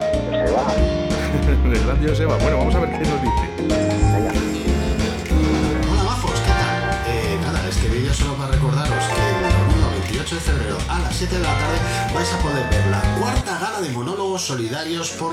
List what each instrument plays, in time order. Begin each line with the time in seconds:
Already playing: upright bass D#2, saxophone section D#3 G#3 C4 F4
0.01 grand piano D#5, snare, ride
0.12 upright bass A#1, saxophone section D3 A#3, grand piano G#3 C4 D4 D5, kick, ride
0.32 grand piano D#5
0.44 upright bass D2, grand piano D5, snare, hi-hat pedal
0.56 grand piano C5, snare
0.67 grand piano D#5, snare
0.76 upright bass D#2, saxophone section D3 G3 A#3 F4, grand piano D3 F3 G3, kick, crash
1.10 upright bass D2, kick, snare, hi-hat pedal, ride
1.30 grand piano F3 G3 D4
1.42 upright bass C2, kick, ride
1.74 upright bass A#1, kick, snare, hi-hat pedal, ride
1.95 kick
2.07 upright bass G#1, saxophone section C4 F#4 G#4, grand piano C5, kick, ride
2.27 grand piano D5, snare
2.40 upright bass C2, grand piano D#5, kick, snare, hi-hat pedal, ride
2.59 grand piano F#3 A#3 C4 F5, ride
2.72 upright bass D#2, grand piano F#5, kick, ride
2.94 grand piano G#5
3.04 upright bass E2, grand piano G5, kick, snare, hi-hat pedal, ride
3.16 upright bass D#2
3.25 upright bass C2, grand piano A#5, ride
3.36 upright bass F2, saxophone section C#3 F4, grand piano G#5, kick, ride
3.57 grand piano D#3 F3 C4 C5, ride
3.69 upright bass G2, grand piano D#5, kick, snare, hi-hat pedal, ride
3.89 grand piano G#5, ride
4.02 upright bass G#2, grand piano G5, kick
4.22 muted upright bass stroke
4.33 upright bass D#2, grand piano D#3 F3 C4, kick, snare, hi-hat pedal, ride
4.65 upright bass D2, saxophone section D3 F4, grand piano F3 G#3 C4, kick, snare, ride
4.87 kick
4.98 upright bass F2, kick, snare, hi-hat pedal, ride
5.19 ride
5.29 upright bass D2, grand piano D#3 F#3 C4, saxophone section D#3 C4 D4 F#4
5.41 snare
5.52 snare
5.62 upright bass C2, snare, hi-hat pedal
5.83 kick, crash
5.95 upright bass G1, kick
6.26 upright bass A1, trombone section A#3 D4 F4, trumpet section D4 G4 A#4 F5, kick, hi-hat pedal, ride
6.46 trombone section A#3 D4 G4, trumpet section F4 A#4 D5 G5, kick, crash
6.58 upright bass A#1
6.81 trombone section A#3 D4 G4, trumpet section F4 A#4 D5 G5
6.91 upright bass D2, kick, hi-hat pedal, ride
7.14 trombone section G3 A#3 D4, trumpet section A#3 E4 G4 D5
7.23 upright bass E2, kick, ride
7.45 ride
7.56 upright bass G2, kick, hi-hat pedal, ride
7.76 kick, ride
7.88 upright bass A2, kick, snare
8.08 kick
8.19 upright bass C#3, kick, hi-hat pedal, ride
8.52 upright bass D3, kick, ride
8.85 upright bass A#2, trombone section G4, kick, hi-hat pedal, ride
8.89 trumpet section D#4 A4 C5 G5
9.06 trombone section C3 F3 A3, trumpet section F4 D5 A5
9.11 trumpet section C5
9.17 upright bass A2, kick, ride
9.37 trombone section C3 F3 A3, muted upright bass stroke
9.42 trumpet section F4 C5 D5 A5
9.49 upright bass G2, kick, hi-hat pedal, ride
9.69 trombone section A3 C4 F4, trumpet section D#4, kick, crash
9.73 trumpet section A4 C5 F5
9.81 upright bass F2
10.02 ride
10.13 upright bass D#2, kick, hi-hat pedal, ride
10.34 ride
10.46 upright bass D2, kick, ride
10.58 snare
10.68 snare
10.79 upright bass C2, kick, hi-hat pedal, ride
10.99 ride
11.10 upright bass A#1, kick, ride
11.32 snare
11.43 upright bass G1, trombone section C4, trumpet section A4 F5 C6, kick, hi-hat pedal, ride
11.47 trumpet section D5
11.65 trombone section F3 G3 A#3, trumpet section G4 D5 F5 A#5, ride
11.76 upright bass A#1, trombone section G3 D4 G4, trumpet section A#4 G5, kick, ride
11.80 trumpet section F4 D5
12.07 upright bass F2, trombone section F3 G3 A#3, kick, hi-hat pedal, ride
12.13 trumpet section G4 D5 F5 A#5
12.28 ride
12.39 upright bass D#2, trombone section C3 D#3 A3, trumpet section G4 C5 A5, kick, ride
12.44 trumpet section D#5
12.71 upright bass G2, kick, hi-hat pedal, ride
12.95 trombone section C3 D#3 G#3, trumpet section F#4 C5 D#5 G#5
13.03 upright bass G#2, kick, ride
13.36 upright bass A#2, kick, hi-hat pedal, ride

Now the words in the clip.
Joseba. El gran Joseba. Bueno vamos a ver qué nos dice. Venga ¿qué tal? Eh, nada, este vídeo solo para recordaros que el domingo 28 de febrero a las 7 de la tarde vais a poder ver la cuarta gala de monólogos solidarios por